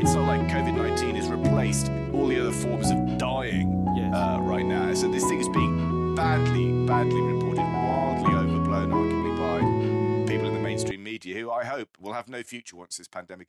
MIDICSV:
0, 0, Header, 1, 4, 480
1, 0, Start_track
1, 0, Key_signature, 4, "major"
1, 0, Tempo, 694444
1, 30, Time_signature, 4, 2, 24, 8
1, 2430, Tempo, 676437
1, 7677, End_track
2, 0, Start_track
2, 0, Title_t, "Felt piano"
2, 0, Program_c, 0, 0
2, 0, Control_c, 0, 64, 127
2, 19, Note_on_c, 0, 40, 57
2, 33, Note_on_c, 0, 80, 80
2, 42, Control_c, 0, 64, 0
2, 157, Control_c, 0, 64, 127
2, 508, Note_on_c, 0, 64, 42
2, 514, Note_on_c, 0, 66, 46
2, 958, Note_off_c, 0, 40, 0
2, 963, Note_off_c, 0, 64, 0
2, 965, Note_off_c, 0, 80, 0
2, 966, Note_off_c, 0, 66, 0
2, 991, Note_on_c, 0, 37, 51
2, 994, Note_on_c, 0, 76, 57
2, 1004, Control_c, 0, 64, 0
2, 1130, Control_c, 0, 64, 127
2, 1449, Note_off_c, 0, 76, 0
2, 1476, Note_on_c, 0, 64, 36
2, 1482, Note_on_c, 0, 68, 41
2, 1930, Note_off_c, 0, 37, 0
2, 1930, Note_off_c, 0, 64, 0
2, 1933, Note_off_c, 0, 68, 0
2, 1960, Note_on_c, 0, 35, 50
2, 1964, Note_on_c, 0, 78, 63
2, 1969, Control_c, 0, 64, 0
2, 2107, Control_c, 0, 64, 127
2, 2430, Note_on_c, 0, 42, 40
2, 2648, Note_off_c, 0, 78, 0
2, 2677, Note_on_c, 0, 80, 61
2, 2900, Note_off_c, 0, 80, 0
2, 2912, Note_on_c, 0, 81, 65
2, 3606, Note_off_c, 0, 81, 0
2, 3643, Note_on_c, 0, 83, 62
2, 3847, Note_off_c, 0, 35, 0
2, 3862, Note_off_c, 0, 83, 0
2, 3874, Note_off_c, 0, 42, 0
2, 3880, Note_on_c, 0, 85, 68
2, 3884, Note_on_c, 0, 40, 50
2, 3886, Control_c, 0, 64, 0
2, 4020, Control_c, 0, 64, 127
2, 4351, Note_on_c, 0, 47, 40
2, 4807, Note_off_c, 0, 85, 0
2, 4841, Note_on_c, 0, 83, 71
2, 5285, Note_off_c, 0, 83, 0
2, 5311, Note_on_c, 0, 80, 64
2, 5422, Note_off_c, 0, 80, 0
2, 5427, Note_on_c, 0, 78, 55
2, 5540, Note_on_c, 0, 76, 59
2, 5541, Note_off_c, 0, 78, 0
2, 5771, Note_off_c, 0, 40, 0
2, 5771, Note_off_c, 0, 76, 0
2, 5791, Note_on_c, 0, 85, 78
2, 5793, Note_off_c, 0, 47, 0
2, 5806, Control_c, 0, 64, 0
2, 5806, Note_on_c, 0, 40, 52
2, 5932, Control_c, 0, 64, 127
2, 6242, Note_off_c, 0, 85, 0
2, 6267, Note_on_c, 0, 83, 70
2, 6277, Note_on_c, 0, 64, 41
2, 6278, Note_on_c, 0, 68, 44
2, 6722, Note_off_c, 0, 83, 0
2, 6727, Note_off_c, 0, 64, 0
2, 6727, Note_off_c, 0, 68, 0
2, 6730, Note_off_c, 0, 40, 0
2, 6753, Note_on_c, 0, 81, 71
2, 6755, Note_on_c, 0, 45, 53
2, 6766, Control_c, 0, 64, 0
2, 6875, Control_c, 0, 64, 127
2, 7240, Note_on_c, 0, 66, 37
2, 7241, Note_on_c, 0, 69, 46
2, 7677, Note_off_c, 0, 45, 0
2, 7677, Note_off_c, 0, 66, 0
2, 7677, Note_off_c, 0, 69, 0
2, 7677, Note_off_c, 0, 81, 0
2, 7677, End_track
3, 0, Start_track
3, 0, Title_t, "Cello"
3, 0, Program_c, 1, 42
3, 35, Note_on_c, 1, 68, 64
3, 279, Note_on_c, 1, 64, 57
3, 289, Note_off_c, 1, 68, 0
3, 521, Note_on_c, 1, 68, 65
3, 531, Note_off_c, 1, 64, 0
3, 758, Note_on_c, 1, 66, 56
3, 769, Note_off_c, 1, 68, 0
3, 989, Note_on_c, 1, 64, 55
3, 999, Note_off_c, 1, 66, 0
3, 1426, Note_off_c, 1, 64, 0
3, 1476, Note_on_c, 1, 66, 59
3, 1723, Note_on_c, 1, 64, 48
3, 1733, Note_off_c, 1, 66, 0
3, 1960, Note_off_c, 1, 64, 0
3, 2922, Note_on_c, 1, 66, 63
3, 3850, Note_off_c, 1, 66, 0
3, 3875, Note_on_c, 1, 64, 51
3, 4121, Note_on_c, 1, 66, 49
3, 4132, Note_off_c, 1, 64, 0
3, 4352, Note_off_c, 1, 66, 0
3, 4356, Note_on_c, 1, 68, 56
3, 4584, Note_on_c, 1, 66, 60
3, 4594, Note_off_c, 1, 68, 0
3, 5309, Note_on_c, 1, 64, 59
3, 5319, Note_off_c, 1, 66, 0
3, 5791, Note_off_c, 1, 64, 0
3, 5795, Note_on_c, 1, 61, 52
3, 6279, Note_on_c, 1, 64, 57
3, 6290, Note_off_c, 1, 61, 0
3, 6509, Note_off_c, 1, 64, 0
3, 6513, Note_on_c, 1, 68, 58
3, 6756, Note_on_c, 1, 66, 60
3, 6766, Note_off_c, 1, 68, 0
3, 7241, Note_on_c, 1, 64, 54
3, 7251, Note_off_c, 1, 66, 0
3, 7485, Note_on_c, 1, 66, 63
3, 7495, Note_off_c, 1, 64, 0
3, 7677, Note_off_c, 1, 66, 0
3, 7677, End_track
4, 0, Start_track
4, 0, Title_t, "Ambient pad"
4, 0, Program_c, 2, 92
4, 0, Note_on_c, 2, 54, 67
4, 23, Note_on_c, 2, 64, 64
4, 28, Note_on_c, 2, 71, 59
4, 987, Note_on_c, 2, 56, 57
4, 990, Note_off_c, 2, 71, 0
4, 991, Note_off_c, 2, 54, 0
4, 992, Note_on_c, 2, 73, 53
4, 1926, Note_off_c, 2, 64, 0
4, 1946, Note_on_c, 2, 71, 55
4, 1950, Note_on_c, 2, 57, 58
4, 1952, Note_on_c, 2, 63, 54
4, 1955, Note_off_c, 2, 56, 0
4, 1958, Note_off_c, 2, 73, 0
4, 3870, Note_off_c, 2, 57, 0
4, 3870, Note_on_c, 2, 66, 52
4, 3871, Note_off_c, 2, 63, 0
4, 3874, Note_on_c, 2, 56, 53
4, 5788, Note_off_c, 2, 71, 0
4, 5792, Note_off_c, 2, 66, 0
4, 5794, Note_on_c, 2, 73, 57
4, 5800, Note_on_c, 2, 68, 54
4, 6753, Note_off_c, 2, 56, 0
4, 6753, Note_on_c, 2, 57, 48
4, 6756, Note_off_c, 2, 68, 0
4, 6758, Note_on_c, 2, 66, 54
4, 7677, Note_off_c, 2, 57, 0
4, 7677, Note_off_c, 2, 66, 0
4, 7677, Note_off_c, 2, 73, 0
4, 7677, End_track
0, 0, End_of_file